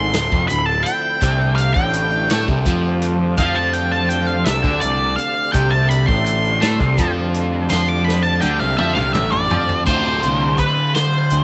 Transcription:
Already playing: G#1 D2 G#2 D3 F3 C4 E4 A4 C6
0.13 D1 D2, snare, closed hi-hat
0.32 F1 F2, kick
0.48 D1 D2 B5, closed hi-hat, shaker
0.66 A5
0.83 G5, closed hi-hat
1.21 C2 D2 C3 D3 D4 G4, kick, closed hi-hat, shaker
1.55 F5, closed hi-hat
1.74 A1 A2 G5, kick
1.93 closed hi-hat, shaker
2.11 shaker
2.30 A2 A3, snare, closed hi-hat
2.48 C2 C3, kick, shaker
2.66 F2 F3, kick, closed hi-hat, shaker
3.02 closed hi-hat
3.37 F2 F3 F5, kick, closed hi-hat, shaker
3.55 A5
3.73 G5, closed hi-hat
3.92 A5
4.09 G5, closed hi-hat, shaker
4.27 F5, shaker
4.44 C2 C3 E5, snare, closed hi-hat
4.64 D2 D3, kick, shaker
4.80 C2 C3 D5, closed hi-hat, shaker
5.16 F5, closed hi-hat
5.52 C2 C3 G5, kick, closed hi-hat, shaker
5.71 A5
5.89 B5, closed hi-hat
6.07 A1 A2 C6, kick
6.26 closed hi-hat, shaker
6.44 shaker
6.61 A2 A3, snare, closed hi-hat
6.80 C2 C3, kick, shaker
6.98 F2 F3, kick, closed hi-hat, shaker
7.34 closed hi-hat
7.69 F2 F3 C6, snare, shaker
7.89 D6
8.04 B5, snare
8.22 A5, shaker
8.41 D2 D3 G5, high tom, shaker
8.59 C2 C3 F5, shaker
8.77 F2 F3 E5, mid tom
8.95 C2 C3 F5, mid tom, shaker
9.13 A1 A2 E5, mid tom, shaker
9.32 D5, floor tom, shaker
9.49 F2 F3, floor tom, shaker
9.68 floor tom, shaker
9.85 D2 A2 D3 A3 C4 F4 C5, kick, closed hi-hat, shaker
10.23 C2, closed hi-hat
10.58 B4, kick, closed hi-hat, shaker
10.95 C5, snare, closed hi-hat
11.13 shaker
11.30 D2, closed hi-hat, shaker

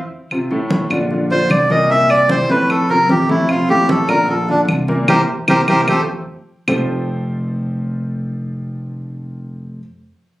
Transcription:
0.31 C3 C4 F4, high conga, claves
0.51 A2 A3 A4, high conga
0.71 high conga
0.90 A#1 D3 D4 F4, high conga, claves
1.11 D3 D4 F4, high conga
1.30 D3 D4 F4 C5, high conga
1.50 C2 D5, high conga, claves
1.70 A#2 A#3 A#4 D#5, high conga
1.90 A#2 A#3 A#4 E5, high conga
2.10 D5, high conga, claves
2.29 E3 E4 G4 C5, high conga
2.49 F2 A2 A3 A4 B4, high conga
2.70 A4, high conga, claves
2.89 C3 C4 F4 A#4, high conga
3.09 F2 C3 C4 F4 G4, high conga
3.29 A2 A3 E4 A4, high conga
3.49 C3 C4 F4, high conga, claves
3.69 A2 A3 G4 A4, high conga
3.89 A4, high conga
4.08 A#1 D3 D4 F4 A#4, high conga, claves
4.28 D3 D4 F4 A4, high conga
4.48 D3 D4 F4, high conga
4.68 C2, high conga, claves
4.88 A#2 A#3 A#4, high conga
5.08 C2 A#3 C4 E4 G4 A#4 C5, high conga, claves
5.48 C2 A#3 C4 E4 G4 A#4 C5, high conga, claves
5.68 C2 A#3 C4 E4 G4 A#4 C5, high conga, claves
5.87 F2 A3 C4 F4 G4 A4 C5, high conga, claves
6.68 F1 F3 C4 F4 G4 A4 C5, low conga, claves

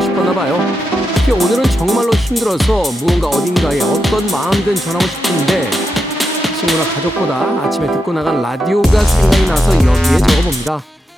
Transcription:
Already playing: G3 B3 E4 G4, riser
0.20 G3 B3 E4 G4
0.59 G3 B3 E4 G4
0.92 G3 B3 E4 F#4
1.16 kick, snare, riser, cabasa
1.31 closed hi-hat, cabasa
1.40 G3 B3 E4 G4, open hi-hat, cabasa
1.55 closed hi-hat, cabasa
1.64 G3 B3 E4 G4, kick, snare, cabasa
1.79 closed hi-hat, cabasa
1.88 G3 B3 E4 G4, open hi-hat, cabasa
2.03 closed hi-hat, cabasa
2.12 kick, snare, cabasa
2.27 closed hi-hat, cabasa
2.36 open hi-hat, cabasa
2.51 closed hi-hat, cabasa
2.60 kick, snare, cabasa
2.84 open hi-hat, cabasa
2.99 closed hi-hat, cabasa
3.08 kick, snare, cabasa
3.23 closed hi-hat, cabasa
3.32 G3 B3 E4 G4, open hi-hat, cabasa
3.47 closed hi-hat, cabasa
3.56 G3 B3 E4 G4, kick, snare, cabasa
3.71 open hi-hat, cabasa
3.80 G3 B3 E4 G4, open hi-hat, cabasa
3.95 closed hi-hat, cabasa
4.04 G3 B3 E4 G4, kick, snare, cabasa
4.19 closed hi-hat, cabasa
4.28 open hi-hat, cabasa
4.43 closed hi-hat, cabasa
4.52 kick, snare, cabasa
4.76 open hi-hat, cabasa
4.91 closed hi-hat, cabasa
5.00 kick, snare, cabasa
5.15 closed hi-hat, cabasa
5.24 G3 B3 E4 G4, snare, open hi-hat, cabasa
5.39 closed hi-hat, cabasa
5.48 G3 B3 E4 G4, kick, snare, cabasa
5.63 closed hi-hat, cabasa
5.72 G3 B3 E4 G4, snare, open hi-hat, cabasa
5.87 closed hi-hat, cabasa
5.96 kick, snare, cabasa
6.11 closed hi-hat, cabasa
6.20 snare, open hi-hat, cabasa
6.35 closed hi-hat, cabasa
6.44 kick, snare, cabasa
6.68 snare, open hi-hat, cabasa
6.83 closed hi-hat, cabasa
7.16 G3 B3 E4 G4
7.40 G3 B3 E4 G4
7.64 G3 B3 E4 G4
7.88 G3 B3 E4 G4
8.27 G3 B3 E4 G4
8.60 G3 B3 E4 F#4
8.84 E1, kick, closed hi-hat, crash, sub drop, cabasa
8.99 snare, closed hi-hat, cabasa
9.08 open hi-hat, cabasa
9.23 closed hi-hat, cabasa
9.32 E1, kick, snare, closed hi-hat, cabasa
9.47 closed hi-hat, cabasa
9.56 closed hi-hat, open hi-hat, cabasa
9.70 snare, closed hi-hat, cabasa
9.80 E2, kick, closed hi-hat, cabasa
9.95 snare, closed hi-hat, cabasa
10.04 closed hi-hat, open hi-hat, cabasa
10.19 G1, closed hi-hat, cabasa
10.28 kick, snare, closed hi-hat, cabasa
10.43 closed hi-hat
10.52 closed hi-hat, open hi-hat, cabasa

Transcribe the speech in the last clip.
싶었나 봐요. 특히 오늘은 정말로 힘들어서 무언가 어딘가에 어떤 마음이든 전하고 싶은데 친구나 가족보다 아침에 듣고 나간 라디오가 생각이 나서 여기에 적어봅니다.